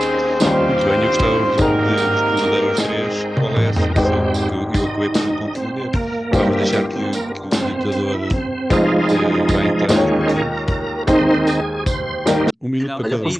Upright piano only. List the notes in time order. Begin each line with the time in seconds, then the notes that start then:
Already playing: D#2 D#3 A#3 C#4 D#4 G#4 D#5
0.40 D#2 D#3 F3 C#4 D#4 F4 C5
0.47 G3
1.57 G#1 G#2 G#3 C4 D#4 A#4 G5
3.95 G#1 G#2 G#3 D#4 G4 B4
4.05 C5
6.31 G1 G2 A#3 E4 G4 C5
8.70 F1 F2 G#3 D#4 F4 C5
9.88 D#2 D#3 G#3 D#4 F4 C5
9.96 C#5
11.07 D#2 D#3 G#3 C4 D#4 C5
12.26 D#2 D#3 G3 A#3 D#4 A#4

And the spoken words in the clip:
Muito bem, eu gostava de, de, vos perguntar aos três qual é a solução, que eu, eu acabei por não compreender. Vamos deixar que, que um ditador uh, vá entrando aos pouquinhos? Um minuto não, para cada um.